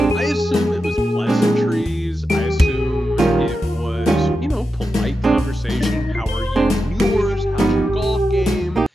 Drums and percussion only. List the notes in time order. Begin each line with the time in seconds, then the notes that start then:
0.09 kick, open hi-hat
0.54 snare, closed hi-hat
0.83 open hi-hat
0.98 kick, open hi-hat
1.28 snare
1.42 snare, closed hi-hat
1.71 open hi-hat
1.85 kick, open hi-hat
2.30 snare, closed hi-hat
2.59 kick, ride
3.18 snare, closed hi-hat
3.48 open hi-hat
3.62 kick, open hi-hat
4.06 snare, closed hi-hat
4.50 kick, open hi-hat
4.80 snare
4.94 snare, closed hi-hat
5.38 kick, open hi-hat
5.68 snare
5.82 snare, closed hi-hat
6.26 kick, open hi-hat
6.70 snare, closed hi-hat
7.00 snare, ride
7.58 snare, closed hi-hat
8.02 kick, open hi-hat
8.46 snare, closed hi-hat